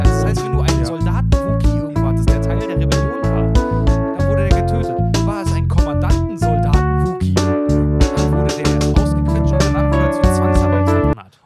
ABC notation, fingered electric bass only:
X:1
M:7/8
L:1/16
Q:1/4=94
K:D
V:1 name="Fingered electric bass" clef=bass
A,,,2 z C,,2 z A,,,2 z A,,,2 z A,,,2 | A,,,2 z C,,2 z A,,,2 z A,,,2 z F,,,2 | =F,,,2 z A,,,2 z F,,,2 z F,,,2 z A,,,2 | D,,2 z F,,2 z D,,2 z D,,2 z D,,2 |
D,,3 C,,2 C,,2 z F,,4- F,, D,, |]